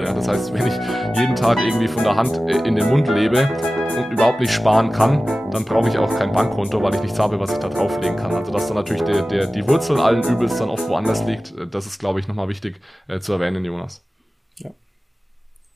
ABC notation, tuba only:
X:1
M:4/4
L:1/16
Q:1/4=109
K:Am
V:1 name="Tuba" clef=bass
B,,,3 B,,,4 A,,, z B,,,4 ^D,,3 | E,,3 E,,4 D,, z E,,4 z3 | A,,,3 A,,,4 G,,, z A,,,4 A,,,3 | D,,3 A,,,3 D,,4 A,,,3 D,,3 |
E,,3 B,,,3 E,,4 B,,,3 z3 | A,,,2 z12 z2 |]